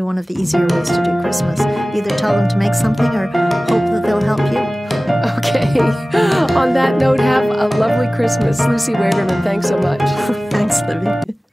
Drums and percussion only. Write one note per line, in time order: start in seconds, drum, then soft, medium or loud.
0.36 high conga soft
0.52 high conga soft
0.70 high conga medium
0.87 high conga medium
1.06 high conga soft
1.22 high conga soft
1.40 high conga medium
1.58 high conga medium
1.75 high conga soft
1.92 high conga soft
2.10 high conga medium
2.27 high conga soft
2.45 high conga soft
2.63 high conga soft
2.80 high conga medium
2.98 high conga medium
3.17 high conga soft
3.35 high conga soft
3.51 high conga medium
3.69 high conga medium
3.86 high conga soft
4.04 high conga soft
4.21 high conga medium
4.38 high conga medium
4.57 high conga soft
4.74 high conga soft
4.91 high conga medium
5.09 high conga soft
5.26 high conga soft
5.44 high conga soft
5.62 high conga medium
5.79 high conga medium
5.98 high conga soft
6.15 high conga soft
6.32 high conga medium
6.49 high conga medium
6.66 high conga soft
6.84 high conga soft
7.00 high conga medium
7.18 high conga medium
7.35 high conga soft
7.54 high conga soft
7.72 high conga medium
7.90 high conga soft
8.06 high conga soft
8.24 high conga soft
8.41 high conga medium
8.59 high conga medium
8.77 high conga soft
8.95 high conga soft
9.12 high conga medium
9.29 high conga medium
9.47 high conga soft
9.65 high conga soft
9.82 high conga medium
10.00 high conga medium
10.17 high conga soft
10.34 high conga soft
10.51 high conga medium
10.70 high conga soft
10.88 high conga soft
11.06 high conga soft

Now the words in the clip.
one of the easier ways to do christmas either tell them to make something or hope that they'll help you Okay. On that note, have a lovely Christmas. Lucy Waverman, thanks so much. thanks, Libby.